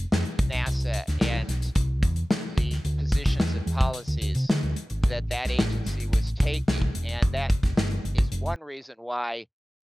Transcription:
0.12 fingered electric bass F2, snare
0.25 closed hi-hat
0.39 fingered electric bass C2, kick, closed hi-hat
0.52 fingered electric bass B1, closed hi-hat
0.66 fingered electric bass C2, closed hi-hat
0.80 closed hi-hat
0.94 closed hi-hat
1.07 fingered electric bass D2, snare, closed hi-hat
1.21 fingered electric bass C2, snare
1.48 fingered electric bass B1, snare, closed hi-hat
1.62 closed hi-hat
1.75 fingered electric bass C2, kick, closed hi-hat
2.03 fingered electric bass E2, kick, closed hi-hat
2.16 closed hi-hat
2.31 snare
2.58 fingered electric bass D2, kick, closed hi-hat
2.71 snare, closed hi-hat
2.85 fingered electric bass D2, closed hi-hat
3.12 kick, closed hi-hat
3.26 fingered electric bass C2, kick, snare, closed hi-hat
3.39 fingered electric bass E2, snare
3.66 fingered electric bass E2, closed hi-hat
3.81 kick, closed hi-hat
3.93 closed hi-hat
4.08 fingered electric bass D2, closed hi-hat
4.21 fingered electric bass D2, closed hi-hat
4.35 fingered electric bass C3, closed hi-hat
4.49 fingered electric bass D3, snare
4.63 fingered electric bass D2, closed hi-hat
4.76 closed hi-hat
4.90 fingered electric bass G#1, closed hi-hat
5.04 fingered electric bass A1, kick, closed hi-hat
5.31 closed hi-hat
5.45 fingered electric bass B1, snare, closed hi-hat
5.59 fingered electric bass A1, snare
5.72 closed hi-hat
5.86 fingered electric bass G1, snare, closed hi-hat
6.00 closed hi-hat
6.13 fingered electric bass A1, kick, closed hi-hat
6.27 closed hi-hat
6.40 fingered electric bass C2, kick, closed hi-hat
6.54 closed hi-hat
6.68 fingered electric bass C2, snare
6.82 kick
6.95 fingered electric bass E1, closed hi-hat
7.09 closed hi-hat
7.22 fingered electric bass F1, kick, closed hi-hat
7.37 closed hi-hat
7.50 kick, closed hi-hat
7.63 fingered electric bass E1, kick, snare, closed hi-hat
7.77 fingered electric bass G1, snare
7.91 closed hi-hat
8.04 fingered electric bass G1, closed hi-hat
8.18 kick, closed hi-hat
8.32 fingered electric bass F1, closed hi-hat
8.46 closed hi-hat

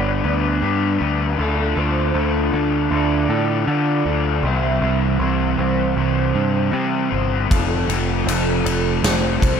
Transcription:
Already playing: picked electric bass G1, overdriven electric guitar G3 B3 D4 B4, clean electric guitar G3 B3 D4 A4, soft synth lead D5
0.23 picked electric bass D2, overdriven electric guitar B3 D4 B4
0.61 picked electric bass G2, overdriven electric guitar G3 B3 D4 B4
0.99 picked electric bass D2, overdriven electric guitar B3 D4 B4
1.37 picked electric bass D2, overdriven electric guitar D3 D4 F4 A4, soft synth lead A4
1.75 picked electric bass D2, overdriven electric guitar D4 F4 A4, soft synth lead C5
2.13 picked electric bass D2, overdriven electric guitar D3 D4 F4 A4
2.52 picked electric bass D2, overdriven electric guitar D4 F4 A4
2.90 picked electric bass D2, overdriven electric guitar D3 D4 F4 A4
2.95 soft synth lead D5
3.29 picked electric bass A2, overdriven electric guitar D4 F4 A4
3.67 overdriven electric guitar D3 D4 F4 A4, picked electric bass D3, soft synth lead D5
4.05 picked electric bass D2, overdriven electric guitar F4 A4
4.10 overdriven electric guitar D4
4.43 picked electric bass C2, overdriven electric guitar C3 E3 G3 C4, soft synth lead E5
4.47 overdriven electric guitar E4 C5
4.81 picked electric bass C2, overdriven electric guitar C4 E4 C5
4.85 overdriven electric guitar G3
5.19 picked electric bass C2, overdriven electric guitar G3 C4 E4 C5
5.58 picked electric bass C2, overdriven electric guitar G3 C4 E4 C5, soft synth lead C5
5.96 picked electric bass C2, overdriven electric guitar C3 E3 G3 C4 E4 C5, soft synth lead C5
6.34 picked electric bass G2, overdriven electric guitar G3 C4 E4 C5
6.72 picked electric bass C3, overdriven electric guitar G3 C4 E4 C5
7.10 picked electric bass G1, overdriven electric guitar G3 C4 E4 C5
7.48 picked electric bass F1, overdriven electric guitar F3 A3 C4 F4 A4, soft synth lead A4, kick, ride
7.87 picked electric bass F1, overdriven electric guitar C4 F4 A4, ride
8.26 picked electric bass F1, overdriven electric guitar A3 C4 F4 A4, soft synth lead A4, ride
8.64 picked electric bass F1, overdriven electric guitar C4 F4 A4, ride
9.01 picked electric bass F1, overdriven electric guitar F3 A3 C4 F4 A4, soft synth lead C5, snare, ride
9.40 picked electric bass C2, overdriven electric guitar C4 F4 A4, kick, ride

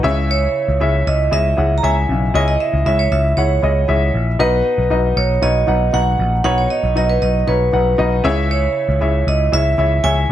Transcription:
0.03 picked electric bass C#2, upright piano C#3 E4 G#4 C#5 E5
0.31 vibraphone C#5
0.69 picked electric bass C#2
0.80 picked electric bass C#2, upright piano E4 G#4 C#5 E5
1.07 picked electric bass C#2, vibraphone D#5
1.31 picked electric bass C#2, upright piano E4 G#4 C#5 D#5, vibraphone E5
1.57 picked electric bass C#2, upright piano E4 G#4 C#5 F#5
1.78 vibraphone A#5
1.83 picked electric bass C#2, upright piano E4 G#4 C#5 E5, vibraphone G#5
2.09 picked electric bass B1, upright piano C#3
2.34 picked electric bass C#2, upright piano E4 G#4 C#5 D#5, vibraphone G#5
2.48 vibraphone D#5
2.60 vibraphone E5
2.74 picked electric bass C#2
2.86 picked electric bass C#2, upright piano E4 G#4 C#5 E5, vibraphone E5
2.99 vibraphone C#5
3.12 picked electric bass C#2, vibraphone E5
3.37 picked electric bass C#2, upright piano E4 G#4 C#5 F#5, vibraphone C#5
3.62 picked electric bass C#2, upright piano E4 G#4 C#5 D#5
3.88 picked electric bass C#2, upright piano E4 G#4 C#5 E5
4.14 picked electric bass A#1
4.39 picked electric bass B1, upright piano B2 D#4 F#4 B4 D#5, vibraphone B4
4.78 picked electric bass B1
4.90 picked electric bass B1, upright piano D#4 F#4 B4 D#5
5.17 picked electric bass B1, vibraphone C#5
5.42 picked electric bass B1, upright piano D#4 F#4 B4 C#5, vibraphone D#5
5.67 picked electric bass B1, upright piano D#4 F#4 B4 F#5
5.93 picked electric bass B1, upright piano D#4 F#4 B4 F#5, vibraphone F#5
6.19 picked electric bass A#1
6.44 picked electric bass B1, upright piano B2 D#4 F#4 B4 C#5, vibraphone F#5
6.58 vibraphone C#5
6.70 vibraphone D#5
6.83 picked electric bass B1
6.96 picked electric bass B1, upright piano D#4 F#4 B4 D#5, vibraphone D#5
7.10 vibraphone B4
7.22 picked electric bass B1, vibraphone D#5
7.47 picked electric bass B1, upright piano D#4 F#4 B4 C#5, vibraphone B4
7.73 picked electric bass B1, upright piano D#4 F#4 B4 F#5
7.98 picked electric bass B1, upright piano D#4 F#4 B4 D#5
8.24 picked electric bass C#2, upright piano C#3 E4 G#4 C#5 E5
8.51 vibraphone C#5
8.89 picked electric bass C#2
9.01 picked electric bass C#2, upright piano E4 G#4 C#5 E5
9.27 picked electric bass C#2, vibraphone D#5
9.52 picked electric bass C#2, upright piano E4 G#4 C#5 E5, vibraphone E5
9.78 picked electric bass C#2, upright piano E4 G#4 C#5 E5
10.03 picked electric bass C#2, upright piano E4 G#4 C#5 E5, vibraphone G#5

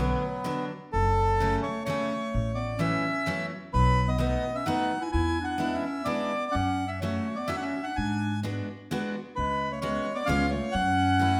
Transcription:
Already playing: upright bass B1, steel-string acoustic guitar D3 F#3, clarinet F#3, bandoneon B3
0.00 steel-string acoustic guitar B3 D4
0.44 steel-string acoustic guitar D3 F#3 B3 D4
0.93 upright bass F#1, clarinet F#3, bandoneon A4
1.40 steel-string acoustic guitar C#3 F#3 A3 C#4
1.63 clarinet A3, bandoneon C#5
1.83 steel-string acoustic guitar C#3 F#3, clarinet A3, bandoneon C#5
1.88 steel-string acoustic guitar A3 C#4
2.34 upright bass A1
2.54 clarinet B3, bandoneon D5
2.77 steel-string acoustic guitar E3 F#3 A3, clarinet C#4, bandoneon E5
2.81 steel-string acoustic guitar C#4
3.26 steel-string acoustic guitar E3 F#3 A3 C#4
3.72 upright bass B1, clarinet F#3, bandoneon B4
4.07 clarinet B3, bandoneon D#5
4.18 steel-string acoustic guitar F#3 A3 B3 D#4, clarinet B3, bandoneon D#5
4.55 clarinet C#4, bandoneon E5
4.66 steel-string acoustic guitar F#3 A3 B3 D#4, clarinet D#4, bandoneon F#5
5.01 clarinet E4, bandoneon G#5
5.11 upright bass E2, clarinet E4, bandoneon G#5
5.40 clarinet D4, bandoneon F#5
5.58 steel-string acoustic guitar G#3 B3 D4 E4
5.72 clarinet C#4, bandoneon E5
6.04 steel-string acoustic guitar G#3 B3 D4 E4, clarinet B3, bandoneon D5
6.51 upright bass F#2, clarinet C#4, bandoneon F#5
6.87 clarinet C#4, bandoneon E5
7.00 steel-string acoustic guitar F#3 A3 C#4 F#4, clarinet A3, bandoneon C#5
7.35 clarinet B3, bandoneon D5
7.48 steel-string acoustic guitar F#3 A3 C#4 F#4, clarinet C#4, bandoneon E5
7.56 clarinet D4, bandoneon F#5
7.61 clarinet C#4, bandoneon E5
7.82 clarinet D4, bandoneon F#5
7.94 upright bass G#2, clarinet D4, bandoneon G#5
8.43 steel-string acoustic guitar G#3 B3 D4 F#4
8.91 steel-string acoustic guitar G#3 B3 D4 F#4
9.36 upright bass C#2, clarinet G#3, bandoneon B4
9.71 clarinet A3, bandoneon C#5
9.81 clarinet G#3, steel-string acoustic guitar G#3 B3 C#4 F#4, bandoneon C#5
10.15 clarinet B3, bandoneon D5
10.25 steel-string acoustic guitar G#3, clarinet C#4, bandoneon F5
10.29 upright bass C#2, steel-string acoustic guitar B3 C#4 F4
10.49 clarinet A3, bandoneon C#5
10.72 upright bass F#2, clarinet C#4, bandoneon F#5
11.19 steel-string acoustic guitar F#3 A3 C#4 E4

